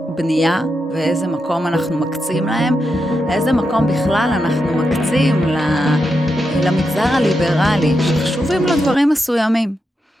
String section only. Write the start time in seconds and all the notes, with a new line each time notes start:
Already playing: E3 D#4 C#5
0.11 A#5
2.68 B3
5.42 A#4
8.34 E3 D#4 B4 C#5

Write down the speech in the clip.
בנייה, ואיזה מקום אנחנו מקצים להם, איזה מקום בכלל אנחנו מקצים למגזר הליברלי, שחשובים לו דברים מסוימים.